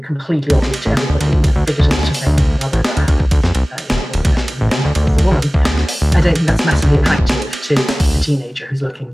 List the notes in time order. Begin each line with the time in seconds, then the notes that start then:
0.50 D2, kick, ride
0.62 snare
0.74 ride
0.86 A1
0.97 snare, ride
1.09 D2
1.20 D2, ride
1.33 kick
1.44 kick, ride
1.56 D2
1.67 ride
1.79 D2, kick
1.91 snare, ride
2.03 snare
2.14 open hi-hat
2.26 D2
2.38 kick, ride
2.61 ride
2.73 A1, ride
2.84 snare, ride
2.96 D2, ride
3.08 D2, kick, ride
3.20 kick
3.31 D2, kick, ride
3.43 F2, snare
3.55 C2, ride
3.78 ride
3.90 D1, snare, ride
4.13 D1, ride
4.25 D2, kick, ride
4.37 snare
4.48 ride
4.61 A1
4.71 snare, ride
4.84 D2
4.95 D2, ride
5.07 kick
5.18 kick, ride
5.31 D2
5.42 ride
5.54 D2, kick
5.65 snare, ride
5.77 snare
5.89 open hi-hat
6.01 D2
6.12 kick, ride
6.35 ride
6.48 A1, ride
6.59 snare, ride
6.71 D2, ride
6.82 D2, kick, ride
6.95 kick
7.06 G2, snare, ride
7.18 D1, kick
7.29 snare, ride
7.42 ride
7.53 ride
7.77 snare, ride
7.89 snare, ride
8.00 D2, kick, open hi-hat